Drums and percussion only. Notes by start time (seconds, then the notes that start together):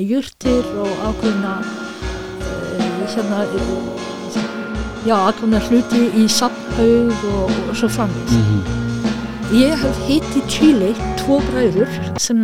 0.45 kick, closed hi-hat
0.84 closed hi-hat
1.05 kick, closed hi-hat
1.22 snare, closed hi-hat
1.44 closed hi-hat
1.62 closed hi-hat
1.83 closed hi-hat
2.02 kick, closed hi-hat
2.23 closed hi-hat
2.40 kick, closed hi-hat
2.63 closed hi-hat
2.79 snare, closed hi-hat
3.18 closed hi-hat
3.41 closed hi-hat
3.58 kick, closed hi-hat
3.79 closed hi-hat
3.97 closed hi-hat
4.17 closed hi-hat
4.34 snare, closed hi-hat
4.75 kick, closed hi-hat
4.96 closed hi-hat
5.14 closed hi-hat
5.53 kick, closed hi-hat
5.75 closed hi-hat
5.91 snare, closed hi-hat
6.30 snare, closed hi-hat
6.53 closed hi-hat
6.70 kick, closed hi-hat
7.10 closed hi-hat
7.30 kick, closed hi-hat
7.47 snare, closed hi-hat
7.88 closed hi-hat
8.09 closed hi-hat
8.27 kick, closed hi-hat
8.66 kick, closed hi-hat
8.88 closed hi-hat
9.04 snare, closed hi-hat
9.42 snare, closed hi-hat
9.65 closed hi-hat
9.82 kick, closed hi-hat
10.04 closed hi-hat
10.22 closed hi-hat
10.42 closed hi-hat
10.59 snare, closed hi-hat
10.82 closed hi-hat
10.99 kick, closed hi-hat
11.20 closed hi-hat
11.38 kick, snare
11.77 high tom